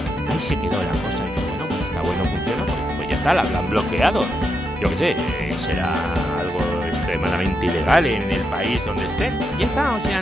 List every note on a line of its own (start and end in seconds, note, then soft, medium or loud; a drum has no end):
0.00 0.91 D3 medium
0.00 0.91 F#3 medium
0.00 0.50 A3 medium
0.00 0.72 D4 medium
0.06 0.17 A4 loud
0.06 muted clean electric guitar stroke medium
0.06 kick medium
0.17 0.36 D2 medium
0.17 0.26 B4 medium
0.27 0.91 A2 medium
0.27 0.37 A4 medium
0.27 snare medium
0.39 0.49 B4 medium
0.50 0.69 C#2 medium
0.50 0.70 A4 medium
0.50 kick loud
0.71 0.95 D4 medium
0.71 0.81 F#4 medium
0.71 snare medium
0.82 0.92 A1 loud
0.82 0.92 A4 medium
0.93 1.03 G1 loud
0.93 2.65 G2 medium
0.93 1.15 B3 medium
0.93 1.59 D4 medium
0.93 1.81 G4 medium
0.93 muted clean electric guitar stroke loud
0.93 kick loud
0.93 snare medium
1.04 1.33 B1 medium
1.04 1.14 G4 medium
1.14 1.26 A3 medium
1.14 1.25 A4 medium
1.27 1.47 B4 medium
1.36 1.56 D2 loud
1.36 2.66 G3 medium
1.36 kick medium
1.36 snare medium
1.48 1.58 A4 medium
1.59 2.70 D4 medium
1.59 1.69 B4 medium
1.70 1.79 G2 medium
1.70 1.80 A4 medium
1.70 snare medium
1.81 2.66 A4 medium
1.81 1.91 B4 medium
1.81 kick medium
1.92 2.19 E1 medium
1.92 2.13 A4 medium
2.03 2.24 D3 medium
2.03 snare medium
2.14 2.24 G4 medium
2.24 2.43 D2 medium
2.24 2.46 B2 medium
2.24 2.35 F#4 medium
2.24 kick loud
2.35 2.45 G4 medium
2.46 2.68 C#3 medium
2.46 2.56 A4 medium
2.46 snare medium
2.58 2.66 D2 medium
2.58 2.68 B4 medium
2.67 2.77 D2 loud
2.67 3.98 D3 medium
2.67 2.89 A3 medium
2.67 3.33 D4 medium
2.67 2.89 A4 medium
2.67 kick medium
2.67 snare medium
2.72 3.54 F#4 medium
2.78 2.97 D2 medium
2.89 4.42 A3 medium
2.89 2.99 F#4 medium
3.01 3.11 A4 medium
3.11 3.39 D2 loud
3.11 4.85 F#3 medium
3.11 3.22 F#4 medium
3.11 kick medium
3.11 snare medium
3.23 3.33 A4 medium
3.34 4.43 D4 medium
3.34 3.54 F#4 medium
3.43 3.54 D2 medium
3.43 snare medium
3.54 4.44 F#4 medium
3.54 3.65 A4 medium
3.54 kick medium
3.67 3.85 D2 loud
3.67 3.76 B4 medium
3.76 4.39 A2 medium
3.76 3.86 A4 medium
3.76 snare medium
3.88 3.98 B4 medium
3.98 4.17 C#2 medium
3.98 4.20 D3 medium
3.98 4.19 A4 medium
3.98 kick loud
4.20 4.41 C#3 medium
4.20 4.31 F#4 medium
4.20 snare medium
4.31 4.41 D2 loud
4.31 4.41 A4 medium
4.42 4.51 B1 loud
4.42 5.50 B2 medium
4.42 4.62 B3 medium
4.42 4.53 F#4 medium
4.42 5.31 F#4 medium
4.42 muted clean electric guitar stroke medium
4.42 kick medium
4.42 snare medium
4.54 4.81 D2 medium
4.54 4.63 F#4 medium
4.64 5.72 B3 medium
4.64 4.75 A4 medium
4.76 4.96 B4 medium
4.85 5.04 F#2 loud
4.85 6.13 F#3 medium
4.85 kick loud
4.85 snare medium
4.98 5.07 A4 medium
5.08 5.95 D4 medium
5.08 5.18 G4 medium
5.17 5.28 B2 medium
5.17 5.29 A4 medium
5.17 snare medium
5.28 6.17 F#4 medium
5.28 5.39 B4 medium
5.28 kick loud
5.40 5.68 A1 medium
5.40 muted clean electric guitar stroke medium
5.50 6.16 F#2 medium
5.50 snare medium
5.63 5.73 G4 medium
5.72 5.91 F#2 medium
5.72 6.13 B3 medium
5.72 5.83 F#4 medium
5.72 kick loud
5.84 5.94 G4 medium
5.94 6.18 D4 medium
5.94 6.04 A4 medium
5.94 snare medium
6.05 6.14 C#2 medium
6.05 6.15 B4 medium
6.16 6.25 D2 loud
6.16 7.87 D3 medium
6.16 6.38 A3 medium
6.16 6.81 D4 medium
6.16 7.02 F#4 medium
6.16 6.36 A4 medium
6.16 kick medium
6.16 snare medium
6.26 6.45 D2 medium
6.38 7.89 A3 medium
6.38 6.48 F#4 medium
6.49 6.59 A4 medium
6.59 6.87 D2 loud
6.59 7.45 F#3 medium
6.59 6.70 F#4 medium
6.59 kick medium
6.59 snare medium
6.72 6.81 A4 medium
6.82 7.90 D4 medium
6.82 7.02 F#4 medium
6.92 7.01 D2 medium
6.92 snare medium
7.03 7.90 F#4 medium
7.03 7.13 A4 medium
7.03 kick medium
7.14 7.33 D2 loud
7.14 7.24 B4 medium
7.24 7.34 A4 medium
7.24 snare medium
7.35 7.45 F#4 medium
7.45 7.65 C#2 loud
7.45 7.67 E3 medium
7.45 7.66 A4 medium
7.45 kick loud
7.67 7.89 F#3 medium
7.67 7.78 F#4 loud
7.67 snare medium
7.78 7.88 D2 loud
7.78 7.88 A4 medium
7.88 7.98 G1 loud
7.88 8.09 B3 medium
7.88 8.54 D4 medium
7.88 8.00 G4 medium
7.88 8.76 G4 medium
7.88 muted clean electric guitar stroke medium
7.88 kick medium
7.88 snare medium
8.01 8.28 B1 medium
8.01 8.11 G4 medium
8.10 9.18 B3 medium
8.10 8.20 A4 medium
8.21 8.42 B4 medium
8.31 8.51 D2 loud
8.31 9.59 G3 medium
8.31 kick medium
8.31 snare medium
8.43 8.54 A4 medium
8.54 9.40 D4 medium
8.54 8.65 G4 medium
8.63 8.75 G2 medium
8.63 8.76 A4 medium
8.63 snare medium
8.75 9.60 A4 medium
8.75 8.87 B4 medium
8.75 kick medium
8.86 9.14 E1 medium
8.86 9.08 A4 medium
8.96 9.59 D3 medium
8.96 snare medium
9.10 9.19 G4 medium
9.18 9.37 D2 medium
9.18 9.60 B3 medium
9.18 9.29 F#4 medium
9.18 kick loud
9.30 9.40 G4 medium
9.40 9.64 D4 medium
9.40 9.51 A4 medium
9.40 snare medium
9.52 9.61 D2 medium
9.52 9.62 B4 medium
9.61 9.71 D2 loud
9.61 10.20 D3 medium
9.61 9.84 A3 medium
9.61 10.20 D4 medium
9.61 10.20 F#4 medium
9.61 9.83 A4 medium
9.61 kick medium
9.61 snare medium
9.72 9.91 D2 medium
9.84 10.20 A3 medium
9.84 9.94 F#4 medium
9.95 10.05 A4 medium
10.04 10.20 D2 loud
10.04 10.20 F#3 medium
10.04 10.16 F#4 medium
10.04 kick medium
10.04 snare medium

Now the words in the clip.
ahí se quedó la cosa. Dije, bueno, pues está bueno, funciona, pues, pues ya está, la han bloqueado. Yo qué sé, eh, será algo extremadamente ilegal en el país donde estén. Ya está, o sea,